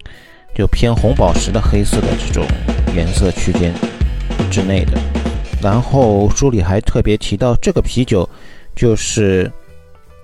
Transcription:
0.97 808-style bass A#1, kick, ride
1.16 ride
1.27 snare
1.35 808-style bass F1, snare, ride
1.54 ride
1.65 kick
1.73 808-style bass F1, ride
1.93 snare, ride
2.03 snare, ride
2.07 snare, ride
2.12 snare, ride
2.22 snare
2.30 808-style bass A#1, ride
2.41 snare
2.49 808-style bass A#1, kick, ride
2.68 snare, ride
2.78 kick
2.87 808-style bass F1, snare, ride
2.98 snare
3.06 open hi-hat
3.17 kick
3.25 ride
3.37 snare
3.45 ride
3.55 snare
3.63 ride
3.75 snare
3.83 snare, ride
3.92 snare
4.01 808-style bass F#1, kick, ride
4.20 ride
4.30 snare
4.39 808-style bass F#2, snare, ride
4.58 snare, ride
4.77 808-style bass C#2, ride
4.88 kick
4.96 snare, ride
5.15 snare, ride
5.25 snare, ride
5.34 808-style bass F#1, snare
5.45 open hi-hat
5.53 808-style bass F1, kick, ride
5.72 snare, ride
5.82 snare
5.91 808-style bass F2, ride
6.02 snare, ride
6.09 snare
6.21 ride
6.29 808-style bass G#1, snare, ride
6.48 808-style bass F1, snare, ride
6.59 snare, ride
6.68 snare, ride
6.77 snare, ride
6.87 ride

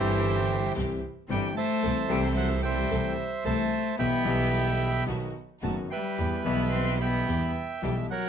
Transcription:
Already playing: double bass G1, grand piano G1 G2 E3 G3 C4 G4, cello E3, string section C4 E4 G4, bandoneon G4 C5 E5
0.76 double bass C2, grand piano C2 C3 E3 G3 C4 G4, string section C4 E4 G4
1.29 double bass G1, grand piano G1 G2 E3 G3 C4 G4, cello G3, string section C4 E4 G4, bandoneon G5
1.55 cello A3, bandoneon C5 E5 A5
1.83 double bass C2, grand piano C2 C3 E3 A3 C4 A4, string section C4 E4 A4
2.08 grand piano C2 C3 E3 A3 C4, double bass C2, cello G3, string section C4 E4 A4, bandoneon G5
2.12 grand piano A4
2.35 cello F#3, bandoneon F#5
2.63 cello G3, bandoneon C5 E5 G5
2.91 double bass C2, grand piano C2 C3 E3 A3 C4 A4, string section C4 E4 A4
3.45 double bass C2, grand piano C2 C3 E3 A3 C4 A4, cello A3, string section C4 E4 A4, bandoneon C5 E5 A5
3.98 grand piano B1 B2 E3 G3 B3 G4, double bass B1, cello B3, string section B3 E4 G4, bandoneon E5 G5 B5
4.23 grand piano B1 B2 E3 G3 B3 G4, double bass B1, string section B3 E4 G4
5.07 grand piano B1 B2 D#3 F#3 B3 F#4, double bass B1, string section B3 D#4 F#4
5.62 grand piano F#1 F#2 D#3 F#3 B3 F#4, double bass F#1, cello A3, string section B3 D#4 F#4, bandoneon A5
5.90 cello G3, bandoneon B4 E5 G5
6.18 double bass E2, grand piano E2 E3 G3 B3 G4, string section B3 E4 G4
6.44 double bass B1, grand piano B1 B2 E3 G3 B3, cello B3, string section B3 E4 G4, bandoneon B5
6.48 grand piano G4
6.72 cello C4, bandoneon C6
7.00 cello B3, bandoneon E5 G5 B5
7.27 double bass E2, grand piano E2 E3 G3 B3 G4, string section B3 E4 G4
7.82 double bass B1, grand piano B1 B2 E3 G3 B3 G4, cello G3, string section B3 E4 G4, bandoneon G5
8.09 cello F#3, bandoneon A#4 C#5 F#5

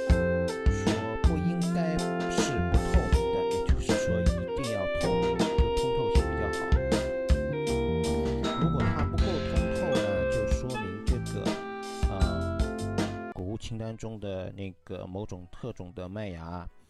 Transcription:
Already playing: tine electric piano C4 E4 G4 A4, alto saxophone C5, glockenspiel G6 C7
0.07 fingered electric bass F2, tine electric piano C4 E4 G4 A4, kick, closed hi-hat
0.12 alto saxophone C5
0.48 alto saxophone A4, closed hi-hat
0.66 fingered electric bass G2, kick
0.86 snare, closed hi-hat
1.24 fingered electric bass F2, alto saxophone G4, kick, closed hi-hat
1.44 fingered electric bass F3
1.61 alto saxophone F4, closed hi-hat
1.97 tine electric piano C4 G4 A4 E5, closed hi-hat
2.19 snare
2.37 snare, closed hi-hat
2.57 fingered electric bass F2
2.72 fingered electric bass A#1, tine electric piano C4 D4 F4 G4, kick, open hi-hat
2.77 alto saxophone A4
2.94 kick
3.13 alto saxophone A#4, kick, closed hi-hat
3.51 closed hi-hat
3.69 kick
3.89 alto saxophone C5, muted fingered electric bass stroke, snare, closed hi-hat
4.08 fingered electric bass F2
4.26 alto saxophone D5, kick, closed hi-hat
4.39 alto saxophone C5
4.48 alto saxophone A#4
4.58 alto saxophone C#5
4.64 alto saxophone D5, closed hi-hat
5.01 fingered electric bass A#1, tine electric piano C4 D4 F4 G4, glockenspiel A#6, closed hi-hat
5.05 alto saxophone A#4
5.21 snare
5.35 alto saxophone A4
5.39 alto saxophone A#4, snare, closed hi-hat
5.58 kick
5.77 closed hi-hat
6.14 fingered electric bass D2, tine electric piano C4 E4 F4 G4, kick, closed hi-hat
6.19 alto saxophone A4
6.53 closed hi-hat
6.72 fingered electric bass C2, kick
6.76 alto saxophone C5
6.92 snare, closed hi-hat
7.29 fingered electric bass D2, kick, closed hi-hat
7.34 alto saxophone C5
7.49 fingered electric bass D3, alto saxophone A#4
7.66 fingered electric bass C2, tine electric piano A#3 D4 E4 G4, closed hi-hat
7.87 fingered electric bass E2
8.04 fingered electric bass D2, tine electric piano A#3 D4 E4 G4, closed hi-hat
8.25 fingered electric bass C2, snare
8.43 horn section C3 E3 A#3 E4, glockenspiel E6, snare
8.61 fingered electric bass C2, high tom
8.80 fingered electric bass G1, horn section C3 E3 A#3 E4, mid tom
8.99 fingered electric bass F#1, floor tom
9.17 fingered electric bass F1, tine electric piano A3 C4 E4 G4, alto saxophone C5, kick, crash
9.55 tine electric piano A3 C4 E4 G4, glockenspiel A5, kick, closed hi-hat
9.75 closed hi-hat
9.92 glockenspiel D6, muted fingered electric bass stroke, snare, closed hi-hat
10.15 fingered electric bass C2
10.32 closed hi-hat
10.51 kick, closed hi-hat
10.70 closed hi-hat
10.74 alto saxophone A4
11.03 alto saxophone A4, closed hi-hat
11.08 fingered electric bass A1, kick
11.12 alto saxophone G4
11.26 closed hi-hat
11.45 snare, closed hi-hat
11.50 alto saxophone G4
11.83 open hi-hat
12.02 kick, closed hi-hat
12.20 fingered electric bass F1, tine electric piano A3 C4 E4 G4, glockenspiel F6, kick, closed hi-hat
12.26 alto saxophone E4
12.41 closed hi-hat
12.58 tine electric piano A3 C4 A4 E5, kick, closed hi-hat
12.64 alto saxophone F4
12.78 fingered electric bass G1, closed hi-hat
12.98 snare, closed hi-hat

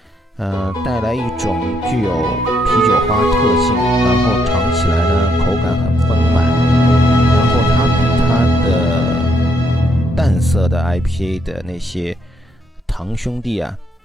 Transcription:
0.52 double bass section E2, viola section B3, violin section G#4 B4, flute C#6
0.74 viola section B3, violin section G#4 B4, flute B5
0.95 viola section B3, violin section G#4 B4
1.18 double bass section E2, viola section B3, cello section E4, violin section G#4 B4, flute A5
1.40 viola section B3, violin section G#4 B4, flute G#5
1.61 viola section B3, violin section G#4 B4
1.82 double bass section B1, timpani B2, viola section B3, cello section D#4, violin section F#4 B4, flute F#5
2.03 viola section B3, violin section F#4 B4, flute B5
2.23 viola section B3, violin section F#4 B4
2.45 double bass section B1, viola section B3, violin section F#4 B4, cello section F#4, flute D#6
2.67 viola section B3, violin section F#4 B4, cello section A4
2.89 viola section B3, violin section F#4 B4, cello section G#4
3.11 double bass section E2, viola section B3, violin section G#4 B4, flute C#6
3.32 flute B5
3.77 double bass section B1, viola section B3, cello section F#4, violin section F#4 D#5, flute A5
4.00 flute C#6
4.24 flute D#6
4.47 timpani E2, double bass section E2, viola section B3, cello section G#4, violin section G#4 E5, flute E6
4.55 timpani E2
4.64 timpani E2
4.72 timpani E2
4.81 timpani E2
4.89 timpani E2
4.98 timpani E2
5.06 timpani E2
5.15 timpani E2
5.24 timpani E2
5.32 timpani E2
5.41 timpani E2
5.49 timpani E2
5.58 timpani E2
5.67 timpani E2
5.77 timpani E2
5.85 timpani E2
5.97 double bass section E1, timpani E2, cello section E2, viola section B3, violin section G#4 E5, flute E6
6.04 timpani E2
6.11 timpani E2
6.17 timpani E2
6.23 timpani E2
6.30 timpani E2
6.36 timpani E2
6.43 timpani E2
6.49 timpani E2
6.56 timpani E2
6.63 timpani E2
6.69 timpani E2
6.75 timpani E2
6.82 timpani E2
6.88 timpani E2
6.94 timpani E2
7.00 timpani E2
7.07 timpani E2
7.13 timpani E2
7.19 timpani E2
7.26 timpani E2
7.32 timpani E2
7.38 timpani E2
7.45 timpani E2
7.51 timpani E2
7.57 timpani E2
7.64 timpani E2
7.70 timpani E2
7.77 timpani E2
7.83 timpani E2
7.89 timpani E2
7.95 timpani E2
8.02 timpani E2
8.08 timpani E2
8.15 timpani E2
8.21 timpani E2
8.28 timpani E2
8.34 timpani E2
8.40 timpani E2
8.47 timpani E2
8.53 timpani E2
8.59 timpani E2
8.66 timpani E2
8.73 timpani E2
8.79 timpani E2
8.85 timpani E2
8.91 timpani E2
8.97 timpani E2
9.04 timpani E2
9.10 timpani E2
9.17 timpani E2
9.23 timpani E2
9.29 timpani E2
9.36 timpani E2
9.42 timpani E2
9.48 timpani E2
9.54 timpani E2
9.61 timpani E2
9.67 timpani E2
9.73 timpani E2
9.79 timpani E2
9.86 timpani E2
9.92 timpani E2
9.99 timpani E2
10.05 timpani E2
10.11 timpani E2
10.17 timpani E2
10.24 timpani E2
10.30 timpani E2
10.37 timpani E2
10.43 timpani E2

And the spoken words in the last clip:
嗯，带来一种具有啤酒花特性，然后尝起来呢口感很丰满，然后它比它的 淡色的 IPA 的那些 堂兄弟啊